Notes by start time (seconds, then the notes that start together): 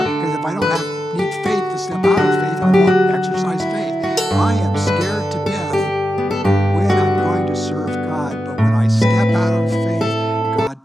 Already playing: A4
0.05 D3
0.62 B4
0.75 A4
1.19 G4
1.46 F#4
1.91 F#3
2.04 G4
2.17 D3 F#4
2.62 F#3
2.74 G4
2.87 F#4
3.34 F#3
3.60 E4
4.03 F#4
4.17 A4
4.31 G2
4.74 D3
4.87 B4
5.01 A4
5.46 A4
5.73 G4
6.18 B3
6.31 A4
6.44 G2 G4
6.89 D3 F#4
7.18 B3
7.87 B3
8.31 B3
8.58 A2
9.01 C4 B4
9.29 E4
9.72 E4
10.01 A4
10.45 E4
10.58 A4